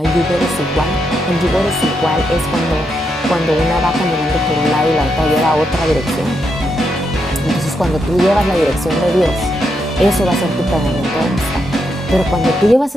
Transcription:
<<
  \new Staff \with { instrumentName = "Lead electric guitar" } { \time 4/4 \key fis \minor \tempo 4 = 170 fis''8 cis''8 cis''8 b'2 cis''8 | e''8 fis''2 r4. | fis''8 cis''8 cis''8. d''16 fis''4. fis''8~ | fis''2.~ fis''8 r8 |
r4. cis''8 e''8 fis''8 b'8. b'16 | cis''8 cis''4 r2 r8 | r4 d''4 e''8 fis''8 cis''8 d''8 | d''8 cis''8 b'8 d''4. r4 |
r4 cis''4 e''8 fis''4 cis''8 | }
  \new Staff \with { instrumentName = "Distorted electric guitar" } { \clef bass \time 4/4 \key fis \minor <fis, cis fis>8 <fis, cis fis>8 <fis, cis fis>8 <fis, cis fis>8 <fis, cis fis>8 <fis, cis fis>8 <fis, cis fis>8 <fis, cis fis>8 | <fis, cis fis>8 <fis, cis fis>8 <fis, cis fis>8 <fis, cis fis>8 <fis, cis fis>8 <fis, cis fis>8 <fis, cis fis>8 <d a d'>8 | <d a d'>8 <d a d'>8 <d a d'>8 <d a d'>8 <d a d'>8 <d a d'>8 <d a d'>8 <d a d'>8 | <b, fis b>8 <b, fis b>8 <b, fis b>8 <b, fis b>8 <b, fis b>8 <b, fis b>8 <b, fis b>8 <b, fis b>8 |
<fis, cis fis>8 <fis, cis>8 <fis, cis>8 <fis, cis>8 <fis, cis>8 <fis, cis>8 <fis, cis fis>8 <fis, cis>8 | <fis, cis fis>8 <fis, cis>8 <fis, cis>8 <fis, cis>8 <fis, cis>8 <fis, cis>8 <fis, cis fis>8 <d a d'>8 | <d a d'>8 <d a>8 <d a>8 <d a>8 <d a>8 <d a>8 <d a d'>8 <d a>8 | <b, fis b>8 <b, fis>8 <b, fis>8 <b, fis>8 <b, fis>8 <b, fis>8 <b, fis b>8 <b, fis>8 |
<fis, cis fis>8 <fis, cis>8 <fis, cis>8 <fis, cis>8 <fis, cis>8 <fis, cis>8 <fis, cis fis>8 <fis, cis>8 | }
  \new Staff \with { instrumentName = "Picked electric bass" } { \clef bass \time 4/4 \key fis \minor fis,,8 fis,,8 fis,,8 fis,,8 fis,,4 fis,,8 fis,,8 | fis,,8 fis,,8 fis,,8 fis,,8 fis,,4 e,8 d,8 | d,8 d,8 d,8 d,8 d,4 d,8 d,8 | b,,8 b,,8 b,,8 b,,8 b,,4 b,,8 eis,,8 |
fis,,4 fis,,8 fis,,8 cis,8 fis,,8 fis,,8 fis,,8 | fis,,8 fis,,8 e,,8 fis,,8 fis,,8 fis,,8 e,8 d,8 | d,4 d,8 d,8 a,8 d,8 d,8 d,8 | b,,8 b,,8 a,,8 b,,8 b,,8 b,,8 a,8 b,,8 |
fis,,4 fis,,8 fis,,8 cis,8 fis,,8 fis,,8 fis,,8 | }
  \new DrumStaff \with { instrumentName = "Drums" } \drummode { \time 4/4 <hho bd>4 <hho sn>4 <hho bd>8 bd8 <hho sn>4 | <hho bd>4 <hho sn>4 <hho bd>8 bd8 <hho sn>8 bd8 | hho4 <hho sn>4 <hho bd>8 bd8 <hho sn>4 | <hho bd>4 <hho sn>4 <hho bd>8 bd8 <hho sn>4 |
<cymc bd>8 <hho bd>8 <hho sn>8 hho8 <hho bd>8 <hho bd>8 <hho sn>8 hho8 | <hho bd>8 <hho bd>8 <hho sn>8 hho8 <hho bd>8 <hho bd>8 <hho sn>8 <hho bd>8 | hho8 <hho bd>8 <hho sn>8 hho8 <hho bd>8 <hho bd>8 <hho sn>8 hho8 | <hho bd>8 <hho bd>8 <hho sn>8 hho8 <hho bd>8 <hho bd>8 sn8 sn8 |
<cymc hho bd>8 <hho bd>8 <hho sn>8 hho8 <hho bd>8 <hho bd>8 <hho sn>8 hho8 | }
>>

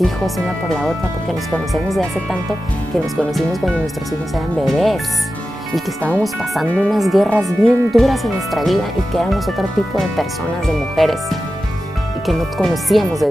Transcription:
<<
  \new Staff \with { instrumentName = "Pedal steel guitar" } { \time 4/4 \key d \major \tempo 4 = 90 d''8 e''8 e''4 d''4 cis''8. r16 | r4. fis''8 r4. a''8 | r4. fis''8 d''8 d''4 r8 | d''8 e''4. e''16 d''16 b'4 r8 |
d''8 e''4 r8 e''8 d''4 r8 | }
  \new Staff \with { instrumentName = "Tonewheel organ" } { \time 4/4 \key d \major r1 | r1 | r1 | <d' fis' b'>1 |
<d' g' a'>1 | }
  \new Staff \with { instrumentName = "Clean electric guitar" } { \time 4/4 \key d \major <a, g d' e'>8 e'8 d'8 e'8 d'8 g8 e'8 d'8 | d8 fis'8 cis'8 fis'8 cis'8 a8 fis'8 cis'8 | d8 fis'8 cis'8 fis'8 cis'8 a8 fis'8 cis'8 | b,8 fis'8 d'8 b8 d'8 b8 fis'8 d'8 |
g8 g'8 d'8 a8 d'8 a8 g'8 d'8 | }
  \new Staff \with { instrumentName = "Steel-string acoustic guitar" } { \time 4/4 \key d \major <a, d g d' e' a'>8 <g d' e' a'>16 <g d' e' a'>16 <a, d g d' e' a'>8 <g d' e' a'>16 <g d' e' a'>16 <g d' e' a'>16 <g d' e' a'>8 <g d' e' a'>16 <a, d g d' e' a'>16 <g d' e' a'>16 <g d' e' a'>8 | <d a cis' fis' a'>8 <a cis' fis' a'>16 <cis' fis' a'>16 <d a cis' fis' a'>8 <a cis' fis' a'>16 <cis' fis' a'>16 <a cis' fis' a'>16 <cis' fis' a'>8 <cis' fis' a'>16 <d a cis' fis' a'>16 <cis' fis' a'>16 <a cis' fis' a'>8 | <d a cis' fis' a'>8 <a cis' fis' a'>16 <cis' fis' a'>16 <d a cis' fis' a'>8 <a cis' fis' a'>16 <cis' fis' a'>16 <a cis' fis' a'>16 <cis' fis' a'>8 <cis' fis' a'>16 <d a cis' fis' a'>16 <cis' fis' a'>16 <a cis' fis' a'>8 | <b, fis b d' fis' b'>8 <b d' fis' b'>8 <b, fis b d' fis' b'>16 <b d' fis' b'>16 <b d' fis' b'>16 <b d' fis' b'>8. <b d' fis' b'>8 <b, fis b d' fis' b'>8 <b d' fis' b'>16 <b d' fis' b'>16 |
<g d' g' a'>8 <g d' g' a'>8 <g d' g' a'>16 <d' g' a'>16 <g d' g' a'>16 <d' g' a'>8. <g d' g' a'>8 <g d' g' a'>8 <g d' g' a'>16 <d' g' a'>16 | }
  \new Staff \with { instrumentName = "Picked electric bass" } { \clef bass \time 4/4 \key d \major a,,8 a,,8 a,,8 a,,8 e,4 a,,8 a,,8 | d,8 d,8 d,8 d,8 d,4 d,8 a,,8 | r1 | b,,8 b,,8 b,,4 b,,8 b,,8 fis,8 fis,,8 |
g,,8 g,,8 g,,8 g,,8 g,,8 g,,8 e,,8 gis,,8 | }
  \new DrumStaff \with { instrumentName = "Drums" } \drummode { \time 4/4 <hho bd>8 hho8 <hho ss>8 <hho bd>8 hho8 <hho bd>8 <hho ss>8 hho8 | <hho bd>8 hho8 <hho sn>8 <hho bd>8 hho8 <hho bd>8 <hho sn>8 hho8 | r4 r4 r4 r4 | <cymc bd>8 hho8 <hho sn>8 <hho bd>8 <hho bd>8 hho8 <hho sn>8 hho8 |
<hho bd>8 hho8 <hho sn>8 <hho bd>8 <hho bd>8 <hho bd>8 <hho sn>8 hho8 | }
>>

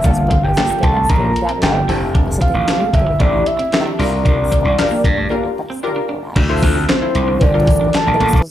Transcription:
<<
  \new Staff \with { instrumentName = "Soft synth lead" } { \time 4/4 \key g \dorian \tempo 4 = 114 f''8. g''8. a''8 bes''4 g''8. r16 | r8 f''4 e''8 d''8 e''8 e''8 d''8~ | d''2. r4 | r4 c''4 d''4 a''4 | }
  \new Staff \with { instrumentName = "Analog polysynth" } { \time 4/4 \key g \dorian <bes d' f' a'>8 r8 <bes d' f' a'>8 r8 <bes d' f' a'>8 r8 <bes d' f' a'>8 <c' e' g' a'>8~ | <c' e' g' a'>8. r16 <c' e' g' a'>8 r8 <c' e' g' a'>8 r8 <c' e' g' a'>8 <d' f' g' bes'>8~ | <d' f' g' bes'>8. r16 <d' f' g' bes'>8 r8 <d' f' g' bes'>8 r8 <d' f' g' bes'>8 r8 | r16 <e' f' a' c''>8 r8 <e' f' a' c''>8 r8 <d' f' a' bes'>8 r8 <d' f' a' bes'>8 r16 | }
  \new Staff \with { instrumentName = "Analog synth pad" } { \time 4/4 \key g \dorian r1 | r1 | r1 | <d a c' e' f'>2 <g d' a' bes'>2 | }
  \new Staff \with { instrumentName = "Clean electric guitar" } { \time 4/4 \key g \dorian d'16 r16 c'16 r8 bes16 r16 a16 bes16 r8 c'16 r16 d'16 d'16 r16 | d'16 r16 c'16 r8 a16 r16 g16 a16 r8 c'16 r16 d'16 d'16 r16 | d'16 r16 c'16 r8 bes16 r16 a16 bes16 r8 c'16 r16 d'16 d'16 r16 | d'16 r8 c'16 c'16 r8 d'16 r16 f'16 r16 d'16 r16 bes16 bes16 r16 | }
  \new Staff \with { instrumentName = "Slap bass" } { \clef bass \time 4/4 \key g \dorian g,,8. g,,16 r8 c,8 bes,,8 r8 g,,8 f,,8~ | f,,8. a,,16 r8 g,,8 a,,8 r4 c,8 | c,8. c,16 r8 g,8 r2 | d,8 d,8 r8 c,8 g,,8 a,,8 r16 bes,,16 a,,16 bes,,16 | }
  \new DrumStaff \with { instrumentName = "Drums" } \drummode { \time 4/4 <hh bd>8 <hh bd>8 <hc hh sn>8 <hh bd>8 <hh bd>8 hh16 hh16 <hc hh sn>8 hho8 | <hh bd>8 <hh bd>8 <hc hh sn>8 <hh bd>8 <hh bd>8 hh16 hh16 <hc hh sn>8 hho8 | <hh bd>8 <hh bd>8 <hc hh sn>8 <hh bd>8 r4 r4 | <cymc hh bd>8 <hh bd>8 <hc hh sn>8 hh8 <hh bd>8 <hh bd>8 <hc hh sn>8 hh16 bd16 | }
>>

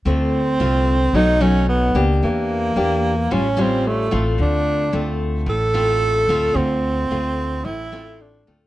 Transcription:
<<
  \new Staff \with { instrumentName = "Tenor saxophone" } { \time 4/4 \key d \minor \tempo 4 = 110 c'2 dis'8 cis'8 b8. r16 | bes2 cis'8 bis8 a8. r16 | d'4. r8 a'2 | c'2 e'4 d'8. r16 | }
  \new Staff \with { instrumentName = "Nylon-string guitar" } { \time 4/4 \key d \minor << { <a c' f'>8 r8 <a c' f'>8 r8 <fis a dis'>8 <fis a dis'>4 <bes d' g'>8~ | <bes d' g'>4 <bes d' g'>8 r8 <g cis' eis'>8 <g cis' eis'>4 <a bis eis'>8~ | <a bis eis'>4 <a c' f'>4 r8 <a c' f'>4 <a c' f'>8~ | <a c' f'>4 <a c' f'>4 r8 <a c' f'>4 <a c' f'>8 | } \\ { d2 b,2 | e2 a,2 | d2 a,2 | d2 a,2 | } >> }
  \new Staff \with { instrumentName = "Upright bass" } { \clef bass \time 4/4 \key d \minor d,4 c,4 b,,4. cis,8 | e,4 e,4 a,,4. a,,8 | d,4 d,4 a,,4. d,8 | d,4 d,4 a,,4. d,8 | }
>>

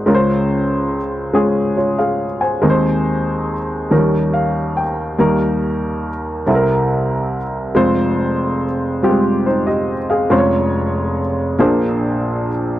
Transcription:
<<
  \new Staff \with { instrumentName = "Upright piano" } { \time 6/8 \key des \lydian \tempo 4. = 47 << { r2 <f' des''>16 <aes' f''>8 <c'' aes''>16~ | <c'' aes''>16 r4. r16 f''8 g''8 | r2. | r2 <ees' c''>16 <g' ees''>8 <aes' f''>16~ |
<aes' f''>16 r2 r8. | } \\ { <aes des' f' bes' c''>4 r8 <aes des' f' aes'>4 r8 | <aes c' ees' bes' c''>4 r8 <f g des' ees' bes'>4 r8 | <g bes ees' bes'>4 r8 <g c' e' a' bes'>4 r8 | <aes c' f' c''>4 r8 <g aes c' f' g'>4 r8 |
<aes des' f' c'' des''>4 r8 <bes d' aes' c''>4 r8 | } >> }
  \new Staff \with { instrumentName = "Upright piano" } { \clef bass \time 6/8 \key des \lydian <des, des>2. | <ees, ees>4. <ees, ees>4. | <ees, ees>4. <c, c>4. | <f,, f,>2. |
<f,, f,>4. <bes,, bes,>4. | }
>>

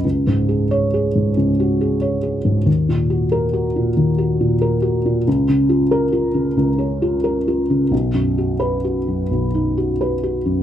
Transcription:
\new Staff \with { instrumentName = "Felt piano" } { \time 4/4 \key des \mixolydian \tempo 4 = 91 << { r4 des''8 r2 r8 | r4 bes'8 r2 r8 | r4 bes'8 r2 r8 | r4 b'8 r2 r8 | } \\ { \tuplet 3/2 { des,8 aes,8 aes'8~ aes'8 aes'8 aes,8 des,8 ges'8 aes'8 des''8 aes'8 aes,8 } | \tuplet 3/2 { ees,8 bes,8 ges'8~ ges'8 ges'8 bes,8 ees,8 ges'8 bes,8 bes'8 ges'8 bes,8 } | \tuplet 3/2 { des,8 des8 f'8~ f'8 f'8 des8 des,8 des'8 f'8 bes'8 f'8 des8 } | \tuplet 3/2 { b,,8 fis,8 fis'8~ fis'8 fis'8 fis,8 b,,8 dis'8 fis'8 b'8 fis'8 fis,8 } | } >> }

